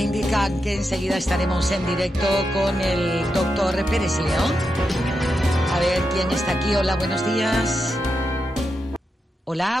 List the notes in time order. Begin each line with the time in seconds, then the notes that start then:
Already playing: C#2 C#3 G#3 C4 G#5
0.22 C2 A#3 C#4 G#4 C5, snare, hi-hat pedal, ride
0.74 G#1 A#3 C#4 G#4 C5
0.92 snare
1.10 muted upright bass stroke, snare
1.26 C#2 F3 G#3 A#3 C#4 G#4 C5, snare, hi-hat pedal
1.31 G#3 C#4 F4 C5
1.63 kick, crash
1.78 A#1 F3 G#3 A#3 C#4 G#4
1.83 G#3 C4 F4 C5 C#5
2.15 C#3 F3 G#3 F4 C5 C#5 G#5, kick, crash
2.31 C2 A#3 C#4 G#4 C5, hi-hat pedal
2.66 C#3 F3 G#3 A#3 C4 G#4, ride
2.71 F4 C5 C#5 G#5
2.83 A#1 G#3 A#3 C#4 F4 G#4 C5 F5, ride
3.20 C#3 A#3 C4 G#4
3.35 C#2 G#3 A#3 C#4 F4 G#4 C5 F5, snare, hi-hat pedal, ride
3.71 F#3 A#3 C#4 D#4 F#4 A#4 D#5, ride
3.87 D#2 D#3 G#3 C#4 F#4, ride
4.24 C#3 F#3 G#3 A#3 C#4 F4 F#4 C#5
4.39 F2 D#3 G#3 C#4 F#4, snare, hi-hat pedal, ride
4.75 C3 F#3 A#3 B3 C#4 E4 F4 F#4 C#5, ride
4.91 D2 C3 D3 F#3 A3 B3 C4 E4 F#4 B4, ride
5.42 E2 D3 F#3 A3 C4 E4 F#4 B4 C5, snare, hi-hat pedal, ride
5.60 D2
5.78 C2
5.95 C#2 C#3 F3 G#3 C4 C#4 D#4 F4 C#5, ride
6.31 C3 F3 G#3 F4 C5 D#5 G#5, snare, ride
6.48 C2 C#3 F3 C4 D#4, hi-hat pedal
6.82 C3 F3 G#3 F4 C5 D#5 G#5
6.99 G#1 C#3 F3 G#3 C4 D#4 F4 G#4 C5 F5, ride
7.03 D#4
7.51 A#1 C#3 F3 G#3 C4 D#4 F4 G#4 C5 F5, snare, hi-hat pedal, ride
7.87 E3 G3 C4 A#4 E5 G5 C6, ride
8.04 C2 C3 C#3 A#3 C4 C#4 E4, ride
8.56 C#2 C3 A#3 C#4 E4, snare, hi-hat pedal, ride
8.92 G3 A#3 E4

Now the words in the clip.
indican que enseguida estaremos en directo con el doctor Pérez León. A ver quién está aquí. Hola, buenos días. Hola,